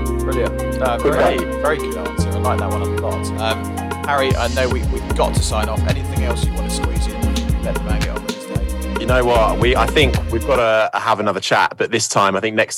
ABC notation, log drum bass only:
X:1
M:4/4
L:1/16
Q:1/4=113
K:Cphr
V:1 name="Log drum bass" clef=bass
z16 | z16 | E,,3 D,,3 B,,,2 E,, D,,2 E,, F,,2 ^C,,2 | B,,,3 B,,,3 C,,2 B,,, A,,,2 A,,, z4 |
C,,3 B,,,3 G,,,2 C,, B,,,2 C,, E,,2 B,,,2 |]